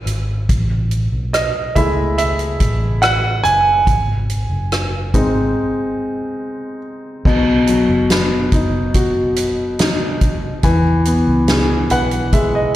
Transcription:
0.06 G#1, closed hi-hat
0.49 A1, kick, closed hi-hat
0.91 closed hi-hat
1.12 B1
1.33 D#5, cross-stick, closed hi-hat
1.75 C#2 G#3 A3 E4 E5, kick, closed hi-hat
2.18 E5, closed hi-hat
2.39 closed hi-hat
2.60 A1, kick, closed hi-hat
3.02 F#5, cross-stick, closed hi-hat
3.44 F#1 G#5, closed hi-hat
3.87 G#1, kick, closed hi-hat
4.29 closed hi-hat
4.50 F#1
4.72 cross-stick, closed hi-hat
5.14 G#1 G#3 C4 D#4, kick, closed hi-hat
7.25 B1 B2, kick, crash
7.67 F#3, closed hi-hat
7.89 F#1
8.10 B3, snare, closed hi-hat
8.52 F#1 D#4, kick, closed hi-hat
8.94 F#4, kick, closed hi-hat
9.36 closed hi-hat
9.79 D#4, snare, closed hi-hat
10.21 kick, closed hi-hat
10.63 E2 E3, kick, closed hi-hat
11.05 B3, closed hi-hat
11.27 C#2
11.48 G#4, snare, closed hi-hat
11.90 B1 B4 F#5, closed hi-hat
12.11 closed hi-hat
12.33 G#3 E5, kick, closed hi-hat
12.55 D#5

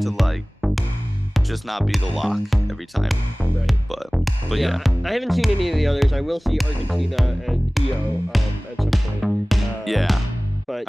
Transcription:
Already playing: G#2
0.20 G#2, kick
0.63 G#1
0.78 A#1, finger snap, kick
1.07 G1
1.36 G#1, kick
1.80 G#1
1.94 finger snap, kick
2.09 G#1
2.23 G#2
2.53 G#2, kick
2.96 G#1
3.11 A#1, finger snap, kick
3.40 F1
3.69 kick
4.13 F1
4.27 finger snap, kick
4.42 F1
4.57 F2
4.86 F2, kick
5.29 F2
5.44 F1, finger snap, kick
5.73 E1
6.02 F1, kick
6.46 F1
6.60 finger snap, kick
6.75 F1
6.89 F2
7.18 F2, kick
7.48 F1
7.77 G1, finger snap, kick
7.91 G1
8.06 F2
8.35 G#1, kick, snare
8.78 G#1
8.93 kick, snare
9.08 G#1
9.22 G#2
9.51 G#2, kick, snare
9.95 G#1
10.10 A#1, kick, snare
10.39 G1

